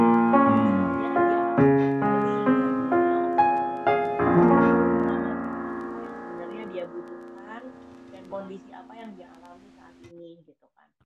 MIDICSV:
0, 0, Header, 1, 2, 480
1, 0, Start_track
1, 0, Key_signature, -5, "minor"
1, 0, Tempo, 825309
1, 909, Time_signature, 6, 3, 24, 8
1, 909, Tempo, 878477
1, 1389, Tempo, 931677
1, 1869, Tempo, 1000000
1, 2349, Tempo, 1039861
1, 5001, End_track
2, 0, Start_track
2, 0, Title_t, "Upright piano"
2, 0, Program_c, 0, 0
2, 0, Control_c, 0, 64, 127
2, 0, Note_on_c, 0, 46, 60
2, 0, Note_on_c, 0, 53, 43
2, 0, Note_on_c, 0, 58, 45
2, 192, Note_on_c, 0, 61, 49
2, 643, Note_off_c, 0, 53, 0
2, 673, Note_on_c, 0, 65, 46
2, 889, Note_off_c, 0, 46, 0
2, 889, Note_off_c, 0, 58, 0
2, 891, Note_off_c, 0, 61, 0
2, 907, Note_off_c, 0, 65, 0
2, 915, Control_c, 0, 64, 0
2, 916, Note_on_c, 0, 49, 57
2, 1013, Control_c, 0, 64, 127
2, 1156, Note_on_c, 0, 56, 43
2, 1400, Note_on_c, 0, 60, 43
2, 1634, Note_on_c, 0, 65, 41
2, 1873, Note_on_c, 0, 80, 47
2, 2090, Note_off_c, 0, 56, 0
2, 2090, Note_off_c, 0, 80, 0
2, 2105, Note_on_c, 0, 68, 41
2, 2105, Note_on_c, 0, 77, 49
2, 2260, Note_on_c, 0, 34, 42
2, 2297, Note_on_c, 0, 41, 38
2, 2332, Note_off_c, 0, 77, 0
2, 2333, Note_off_c, 0, 49, 0
2, 2334, Note_off_c, 0, 60, 0
2, 2334, Note_off_c, 0, 65, 0
2, 2334, Note_on_c, 0, 53, 36
2, 2342, Note_off_c, 0, 68, 0
2, 2355, Control_c, 0, 64, 0
2, 2372, Note_on_c, 0, 58, 37
2, 2407, Note_on_c, 0, 61, 38
2, 2441, Note_on_c, 0, 70, 43
2, 2446, Control_c, 0, 64, 127
2, 3886, Note_off_c, 0, 34, 0
2, 3921, Note_off_c, 0, 41, 0
2, 3958, Note_off_c, 0, 53, 0
2, 3994, Note_off_c, 0, 58, 0
2, 4029, Note_off_c, 0, 61, 0
2, 4063, Note_off_c, 0, 70, 0
2, 4947, Control_c, 0, 64, 0
2, 5001, End_track
0, 0, End_of_file